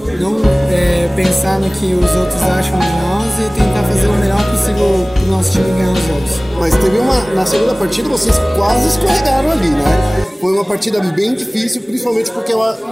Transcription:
Already playing: F#1 F#2 G#3 C#4 F#4 G#4 C#5 E5
0.04 D2
0.43 C#2 C#3 G#3 C#4 D#4 C#5, kick, ride
0.84 kick, ride
1.22 C#5, snare, ride
1.62 ride
2.02 G#1 G#4 D#5, kick, ride
2.40 C#2 G#3 C#4 D#4 C#5 F#5, ride
2.72 F#5
2.80 G#5, snare, ride
3.19 ride
3.59 B1 B2 F#3 C#4 D#4 B4 D#5 F#5, kick, ride
3.98 kick, ride
4.37 D#5, snare, ride
4.77 C#5, ride
4.81 F#4
5.15 F#2, kick, ride
5.54 B1 F#3 C#4 D#4 A#4, ride
5.94 snare, ride
6.34 ride
6.71 G#1 G#2 G#3 D#4 F#4 B4, kick, ride
7.12 kick, ride
7.51 C#5, snare, ride
7.90 ride
8.29 D#2 B4 D#5, kick, ride
8.68 G#1 G#3 D#4 F#4 B4 F#5, ride
9.08 G#5, snare, ride
9.47 ride
9.85 G#1 G#2 G#3 D#4 F#4 C5 F#5, kick, ride

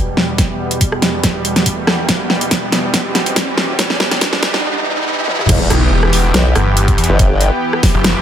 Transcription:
Already playing: E2 B2 G3, riser
0.17 snare
0.38 kick, snare, closed hi-hat
0.71 closed hi-hat
0.81 kick, closed hi-hat
0.92 cross-stick
1.02 snare, closed hi-hat
1.24 kick, snare, closed hi-hat
1.45 closed hi-hat
1.56 snare, closed hi-hat
1.66 kick, closed hi-hat
1.87 cross-stick, snare
2.09 kick, snare, closed hi-hat
2.30 snare
2.41 closed hi-hat
2.51 kick, snare, closed hi-hat
2.72 snare, closed hi-hat
2.94 kick, snare, closed hi-hat
3.15 snare, closed hi-hat
3.26 closed hi-hat
3.36 kick, snare, closed hi-hat
3.58 snare
3.79 kick, snare, closed hi-hat
3.90 snare
4.00 snare
4.11 snare, closed hi-hat
4.21 kick, snare, closed hi-hat
4.33 snare
4.43 snare, closed hi-hat
4.54 snare
5.28 high tom
5.39 mid tom
5.49 E1 E3 B3 G4, kick, closed hi-hat, crash, impact
5.70 B1, cross-stick, closed hi-hat
5.92 E1
6.03 cross-stick
6.13 open hi-hat
6.34 B1, snare, closed hi-hat
6.55 G1, cross-stick, closed hi-hat
6.77 closed hi-hat
6.88 kick, closed hi-hat
6.98 E2, closed hi-hat
7.04 closed hi-hat
7.09 G1
7.19 kick, closed hi-hat
7.41 closed hi-hat
7.73 cross-stick
7.83 kick, snare, open hi-hat
7.94 F#1
8.04 snare, closed hi-hat

